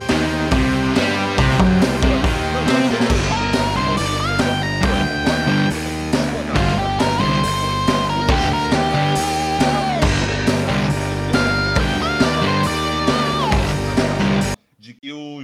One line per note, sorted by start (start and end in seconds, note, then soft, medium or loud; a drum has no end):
0.00 3.07 G4 medium
0.00 3.08 C5 medium
0.00 3.07 G5 medium
0.08 0.50 D#2 loud
0.08 0.50 D#3 loud
0.08 snare loud
0.08 open hi-hat medium
0.51 0.92 C2 loud
0.51 0.93 C3 loud
0.51 kick loud
0.51 open hi-hat medium
0.94 1.36 G3 loud
0.94 snare loud
0.94 open hi-hat medium
0.98 1.36 G2 medium
1.38 1.58 C2 loud
1.38 1.59 C3 loud
1.38 kick loud
1.38 open hi-hat medium
1.51 snare soft
1.60 1.79 F#2 loud
1.60 1.80 F#3 loud
1.60 kick loud
1.81 2.01 C2 medium
1.81 1.99 C3 medium
1.81 snare loud
1.81 open hi-hat medium
2.03 2.23 C2 medium
2.03 2.24 C3 loud
2.03 kick loud
2.24 2.64 D#2 loud
2.24 2.66 D#3 loud
2.24 kick loud
2.24 open hi-hat medium
2.66 2.87 C3 loud
2.66 2.88 C4 loud
2.66 snare loud
2.66 open hi-hat medium
2.88 3.10 A#2 loud
2.88 3.09 A#3 loud
2.88 snare medium
3.00 snare medium
3.10 3.51 G1 loud
3.10 3.28 G2 loud
3.10 3.28 D3 loud
3.10 3.28 G3 loud
3.10 kick loud
3.10 crash loud
3.22 snare soft
3.32 3.74 A#4 medium
3.53 snare loud
3.53 open hi-hat medium
3.57 3.76 G1 medium
3.75 3.97 C2 medium
3.75 3.92 G2 medium
3.75 3.93 D3 loud
3.75 3.93 G3 loud
3.75 3.97 C5 medium
3.97 4.38 G1 loud
3.97 4.18 D5 medium
3.97 open hi-hat medium
4.20 4.40 F5 medium
4.38 4.61 G5 medium
4.38 snare loud
4.38 open hi-hat medium
4.42 4.82 G1 loud
4.63 4.83 A#5 medium
4.81 5.24 D2 loud
4.81 4.99 G2 medium
4.81 5.00 D3 loud
4.81 5.00 G3 loud
4.81 kick loud
4.81 open hi-hat medium
4.85 5.68 G5 loud
4.94 snare soft
5.26 5.47 D#2 medium
5.26 snare loud
5.26 open hi-hat medium
5.47 5.65 G2 loud
5.47 5.69 G2 medium
5.47 5.65 D3 loud
5.47 5.65 G3 loud
5.70 6.11 D#2 medium
5.70 open hi-hat medium
6.12 6.33 D2 medium
6.12 snare loud
6.12 open hi-hat medium
6.35 6.55 D2 medium
6.54 6.97 G1 loud
6.54 6.72 G2 loud
6.54 6.73 D3 loud
6.54 6.74 G3 loud
6.54 6.77 F4 medium
6.54 kick loud
6.54 open hi-hat medium
6.67 snare soft
6.79 6.99 G4 medium
6.99 7.21 G1 loud
6.99 7.20 A#4 medium
6.99 snare loud
6.99 open hi-hat medium
7.20 7.43 C2 medium
7.20 7.38 G2 medium
7.20 7.38 D3 loud
7.20 7.38 G3 loud
7.20 8.05 C5 loud
7.43 7.85 G1 medium
7.43 open hi-hat medium
7.87 8.28 G1 medium
7.87 snare loud
7.87 open hi-hat medium
8.10 8.30 A#4 medium
8.28 8.70 D2 medium
8.28 8.46 G2 medium
8.28 8.46 D3 loud
8.28 8.47 G3 loud
8.28 8.52 G4 loud
8.28 kick loud
8.28 open hi-hat medium
8.40 snare soft
8.53 8.73 A#4 medium
8.71 8.93 D#2 medium
8.71 snare loud
8.71 open hi-hat medium
8.75 10.01 G4 loud
8.94 9.15 G2 medium
8.94 9.12 G2 loud
8.94 9.12 D3 loud
8.94 9.12 G3 loud
9.15 9.58 D#2 medium
9.15 open hi-hat medium
9.59 9.80 D2 loud
9.59 snare loud
9.59 open hi-hat medium
9.81 10.02 D2 medium
10.02 10.45 G1 medium
10.02 10.20 G2 medium
10.02 10.21 D3 medium
10.02 10.21 G3 loud
10.02 kick loud
10.02 crash loud
10.06 13.51 G4 medium
10.06 13.51 A#4 medium
10.06 13.51 D5 medium
10.16 snare soft
10.47 10.68 G1 loud
10.47 snare loud
10.47 open hi-hat medium
10.68 10.90 C2 loud
10.68 10.86 G2 loud
10.68 10.87 D3 loud
10.68 10.87 G3 loud
10.90 11.33 G1 medium
10.90 open hi-hat medium
11.33 11.76 G1 medium
11.33 11.77 F5 loud
11.33 snare loud
11.33 open hi-hat medium
11.75 12.19 D2 medium
11.75 11.95 G2 loud
11.75 11.95 D3 loud
11.75 11.96 G3 loud
11.75 kick loud
11.75 open hi-hat medium
11.81 12.01 G5 loud
11.87 snare soft
12.02 12.22 F5 loud
12.20 12.42 D#2 medium
12.20 snare loud
12.20 open hi-hat medium
12.24 12.45 D5 medium
12.42 12.60 G2 loud
12.42 12.64 G2 medium
12.42 12.61 D3 loud
12.42 12.61 G3 loud
12.47 12.66 C5 medium
12.63 13.07 D#2 medium
12.63 13.52 D5 loud
12.63 open hi-hat medium
13.07 13.30 D2 medium
13.07 snare loud
13.07 open hi-hat medium
13.33 13.53 D2 medium
13.51 13.95 G1 loud
13.51 13.70 G2 loud
13.51 13.70 D3 medium
13.51 13.71 G3 loud
13.51 14.54 G4 medium
13.51 14.54 A#4 medium
13.51 14.54 D5 loud
13.51 kick loud
13.51 open hi-hat medium
13.97 14.19 G1 loud
13.97 snare loud
13.97 open hi-hat medium
14.19 14.41 C2 loud
14.19 14.37 G2 loud
14.19 14.38 D3 loud
14.19 14.38 G3 loud
14.41 14.54 G1 loud
14.41 open hi-hat medium